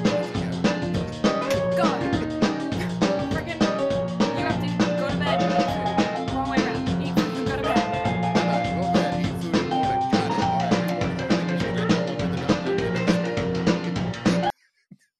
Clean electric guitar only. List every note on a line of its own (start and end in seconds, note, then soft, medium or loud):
0.00 0.33 G#4 loud
1.24 1.41 D#5 medium
1.41 1.82 C#5 loud
1.84 2.00 A#4 medium
2.01 2.13 F4 medium
2.13 2.70 D#4 loud
3.61 3.78 D#5 medium
3.79 4.19 C#5 loud
4.20 4.37 A#4 medium
4.37 4.50 F4 loud
4.50 5.07 D4 loud
5.26 5.37 C#5 medium
5.26 5.37 F5 medium
5.38 5.54 C#5 medium
5.38 5.55 F5 medium
5.55 5.67 C#5 medium
5.55 5.67 F5 medium
5.67 5.84 D#5 medium
5.67 5.85 G#5 medium
5.85 5.96 D#5 medium
5.85 5.96 G#5 medium
5.97 6.14 D#5 medium
5.97 6.15 G#5 medium
6.15 7.01 F5 loud
7.63 7.74 C5 medium
7.63 7.74 F5 loud
7.75 7.91 C5 medium
7.75 7.92 F5 medium
7.92 8.04 C5 loud
7.92 8.04 F5 medium
8.04 8.22 F5 medium
8.04 8.22 G#5 medium
8.23 8.34 F5 medium
8.23 8.34 G#5 medium
8.35 8.51 F5 medium
8.35 8.52 G#5 medium
8.53 9.39 F5 loud
9.71 10.29 G5 loud
10.30 10.41 A#5 loud
10.42 10.60 G5 loud
10.60 10.72 F5 medium
10.72 10.89 D5 medium
10.89 11.01 F5 medium
11.02 11.18 D5 medium
11.19 11.31 C5 medium
11.31 11.48 D5 medium
11.49 11.60 C5 medium
11.60 11.77 A#4 medium
11.78 12.06 A#4 medium
12.66 12.78 G4 loud
12.78 12.95 A#4 medium
12.95 13.07 C5 medium
13.07 13.24 D5 medium
13.24 13.82 A#4 loud
14.43 14.50 G#5 loud